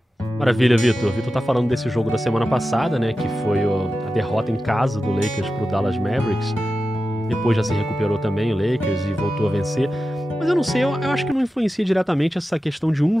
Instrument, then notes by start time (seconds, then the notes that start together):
steel-string acoustic guitar
0.20 A2
0.58 B3
0.78 C#4
0.95 B2
1.33 C#3
1.71 D3
2.09 F#4
2.46 A3
2.81 D4
3.17 D3 B3 D4 F#4
3.55 F#4
3.92 B3
4.29 D4
4.66 C#3
5.03 B3
5.22 C#4
5.40 C#3 F#4
5.79 B2
6.17 A2 G#4
6.57 A4
6.94 E4
7.31 A3 B4
7.69 D3 A4
8.80 D4 C#5
9.18 D3 B4
9.55 F#4
9.92 F#4
10.30 D4
10.67 C#3 F#3 C#4 F#4
11.05 C#4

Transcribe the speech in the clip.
Maravilha, Vitor. Vitor tá falando desse jogo da semana passada, né, que foi a derrota em casa do Lakers pro Dallas Mavericks. E depois já se recuperou também o Lakers e voltou a vencer. Mas eu não sei, eu, eu acho que não influencia diretamente essa questão de um